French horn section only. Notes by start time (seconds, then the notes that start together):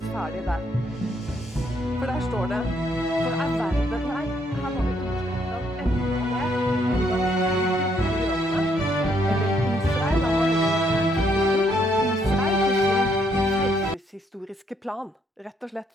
Already playing: C#4
1.54 B3
2.63 E4
3.70 D4
4.51 C#4
4.78 F#3
5.84 B3
6.93 F#4
8.00 E4
8.79 D4
9.06 G3
9.84 D4
10.10 E4
11.17 G4
11.69 A4
12.22 G4
13.31 G4
13.84 E4